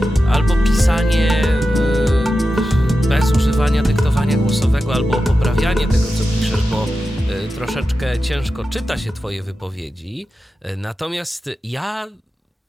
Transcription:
Already playing: A1 G3 A3 A4
0.02 cross-stick, shaker
0.16 A1 E3 G4, kick, closed hi-hat, shaker
0.34 closed hi-hat, low conga, low woodblock, shaker
0.47 E1 E4, high conga, shaker
0.66 closed hi-hat, shaker
0.77 A1 A3 D4 G4 A4 C5, kick, closed hi-hat, shaker
0.81 A4
0.98 closed hi-hat, shaker
1.11 G3, shaker
1.30 closed hi-hat, muted conga, low woodblock, shaker
1.43 B4, kick, cross-stick, closed hi-hat, shaker
1.62 G3, closed hi-hat, low conga, shaker
1.74 A3 D4 E4 G4 B4, shaker
1.94 shaker
2.07 E4 G4, kick, closed hi-hat, shaker
2.25 closed hi-hat, high conga, low woodblock, shaker
2.39 E4, shaker
2.58 cross-stick, high conga, shaker
2.71 B1 E3, kick, closed hi-hat, shaker
2.89 closed hi-hat, muted conga, low conga, shaker
3.03 E4 A4, shaker
3.21 closed hi-hat, low woodblock, shaker
3.34 A3 D4 G4 B4, kick, closed hi-hat, high conga, shaker
3.53 closed hi-hat, shaker
3.66 G3, high conga, shaker
3.85 A1, closed hi-hat, muted conga, shaker
3.98 kick, cross-stick, closed hi-hat, shaker
4.17 G3, closed hi-hat, low conga, low woodblock, shaker
4.29 A3 D4 E4 G4 B4, muted conga, shaker
4.49 closed hi-hat, shaker
4.62 E4, kick, closed hi-hat, high conga, shaker
4.81 closed hi-hat, shaker
4.93 A3 D4 E4 G4 B4, high conga, low conga, shaker
5.13 cross-stick, low woodblock, shaker
5.26 A1 E3, kick, cross-stick, closed hi-hat, shaker
5.45 cross-stick, closed hi-hat, low conga, shaker
5.58 E1 E4, cross-stick, high conga, shaker
5.77 cross-stick, closed hi-hat, shaker
5.88 A1 A3 C4 E4 B4, kick, downlifter, shaker
6.09 shaker
6.22 G3, shaker
6.41 muted conga, shaker
6.54 kick, cross-stick, shaker
6.73 G3, low conga, low woodblock, shaker
6.85 A3 C4 E4 B4, shaker
7.05 shaker
7.18 E4, kick, shaker
7.36 high conga, shaker
7.50 E4, shaker
7.68 cross-stick, high conga, low woodblock, shaker
7.82 B1 E3, kick, shaker
8.00 muted conga, low conga, shaker
8.14 E4, shaker
8.33 shaker
8.44 A3 C4 E4 B4 C5, kick, shaker
8.64 low woodblock, shaker
8.78 G3, shaker
8.96 A1, muted conga, shaker
9.09 kick, cross-stick, shaker
9.28 G3, low conga, shaker
9.40 A3 C4 E4 B4, shaker
9.60 low woodblock, shaker
9.73 E4, kick, high conga, shaker
9.92 shaker
10.04 A3 C4 E4 B4, high conga, low conga, shaker
10.24 cross-stick, shaker
10.37 A1 E3, kick, shaker
10.56 low conga, low woodblock, shaker
10.68 E1 E4, high conga, shaker
10.88 shaker

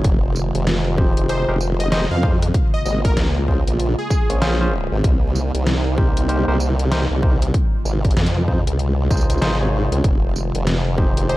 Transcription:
Already playing: C3 G#3
0.04 F1 D#3 F4, kick, closed hi-hat
0.36 tambourine
0.55 F1, closed hi-hat
0.67 snare, closed hi-hat
0.98 D#4 G4 G#4 C5, kick
1.17 F1, closed hi-hat
1.29 D#4 G4 G#4 C5, closed hi-hat
1.48 F1 D#4 G4 G#4 A#4, cross-stick
1.61 tambourine
1.80 D#5, closed hi-hat
1.92 D#4 G4 G#4 C5 D#5, snare, closed hi-hat
2.11 F2 F5
2.23 D#4 G4 G#4 C5, kick
2.42 cross-stick, closed hi-hat
2.54 C#3 A#3 F4, kick, closed hi-hat
2.74 D#5
2.85 G#1 D#5, tambourine
3.05 A#4, kick, closed hi-hat
3.17 C#2, snare, closed hi-hat
3.48 C#4 F4 G#4 C5, kick
3.67 A#1, closed hi-hat
3.80 closed hi-hat
3.98 G#4
4.10 kick, tambourine
4.29 A#1 C#4 F4 G#4 C#5, closed hi-hat
4.42 C#4 F4 G#4 C5, snare, closed hi-hat
4.61 C#4 F4 G#4 C5
4.92 G#1
5.04 C2 C3 G3 A#3 D#4, kick, closed hi-hat
5.35 tambourine
5.54 C2, closed hi-hat
5.67 snare, closed hi-hat
5.98 D#4 G4 A#4 C5, kick
6.17 C2, closed hi-hat
6.29 D#4 G4 A#4 C5, closed hi-hat
6.48 C2 D#4 G4 A#4 C5, cross-stick
6.60 tambourine
6.79 closed hi-hat
6.91 D#4 G4 A#4 C5, snare, closed hi-hat
7.11 C2
7.23 D#4 G4 A#4 C5, kick
7.42 cross-stick, closed hi-hat
7.54 C3 C#3 G#3 F4, kick, closed hi-hat
7.85 G#1, tambourine
8.05 kick, closed hi-hat
8.11 closed hi-hat
8.16 F2, snare, closed hi-hat
8.26 closed hi-hat
8.48 D#4 F4 G#4 C5, kick
8.67 C#2, closed hi-hat
8.79 closed hi-hat
9.10 C#2 D#4 F4 G#4 C5, kick, tambourine
9.17 tambourine
9.21 tambourine
9.30 C#2, closed hi-hat, tambourine
9.31 tambourine
9.38 G#1 D#4 F4 G#4 C5, tambourine
9.42 snare, closed hi-hat
9.61 D#4 F4 G#4 C#5
9.92 C#2, closed hi-hat
10.04 F1 D#3, kick, closed hi-hat
10.36 tambourine
10.55 F1, closed hi-hat
10.67 snare, closed hi-hat
10.98 D#4 G4 G#4 C5, kick
11.17 F1, closed hi-hat
11.29 D#4 G4 G#4 C5, closed hi-hat

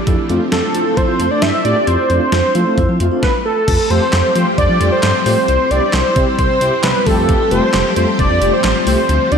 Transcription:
Already playing: F3 A3
0.07 F2 C4 E4, kick, closed hi-hat
0.29 F2 A3 C4 D4 F4, closed hi-hat
0.41 C4
0.52 F2 A4, snare, closed hi-hat
0.63 D4
0.75 F3 A3 C4 E4 F4, closed hi-hat
0.86 A3 C4 F4
0.97 F2 E4 C5, kick, closed hi-hat
1.08 F3 C4
1.20 F2 A3 C4 F4, closed hi-hat
1.31 A3 C4 D4 D5
1.42 G2 E4 E5, snare, closed hi-hat
1.65 A2 A3 C4 G4 D5, closed hi-hat
1.76 G4
1.87 F2 E4 C5, closed hi-hat
2.10 F2 A3 C4 D4 F4, closed hi-hat
2.21 C4
2.32 F2, snare, closed hi-hat
2.44 D4
2.55 F3 A3 C4 E4 F4, closed hi-hat
2.66 A3 C4 F4
2.78 F2 E4, kick, closed hi-hat
2.89 F3 C4
3.00 F2 A3 C4 F4, closed hi-hat
3.11 A3 C4 D4 F4
3.23 B4, kick, snare
3.45 A4
3.68 F2 F3 G3 A3 C4 G4, kick, closed hi-hat, crash
3.90 F2 A3 F4 G4 C5, closed hi-hat
4.13 F2, snare, clap, closed hi-hat
4.35 F3 A3 F4 G4 C5, closed hi-hat
4.58 F2 D5, kick, closed hi-hat
4.69 F3
4.81 F2 A3 F4 G4, closed hi-hat
4.92 C5
5.03 G2, snare, clap, closed hi-hat
5.26 A2 A3 F4 G4 C5, open hi-hat
5.48 C2 G3 E4, closed hi-hat
5.71 C2 C4 E4 G4 D5, closed hi-hat
5.93 C2 C5, snare, clap, closed hi-hat
6.16 C3 C4 E4 G4, kick, closed hi-hat
6.39 C2 C5, kick, closed hi-hat
6.50 C3
6.61 C2 C4 E4 G4, closed hi-hat
6.84 C2 B4, snare, clap, closed hi-hat
7.06 F2 F3 A3 C4 F4 G4 A4, kick, open hi-hat
7.29 kick, closed hi-hat
7.51 F1 A3 F4 G4 C5, closed hi-hat
7.74 F1, snare, clap, closed hi-hat
7.96 F2 A3 F4 A4 C5, closed hi-hat
8.19 F1 D5, kick, closed hi-hat
8.30 F2
8.41 F1 A3 F4 G4, closed hi-hat
8.53 C5
8.64 A1, snare, clap, closed hi-hat
8.87 C2 A3 F4 G4 C5, open hi-hat
9.09 D2 D3 F4, closed hi-hat
9.32 D2 C4 D4 F4 D5, closed hi-hat

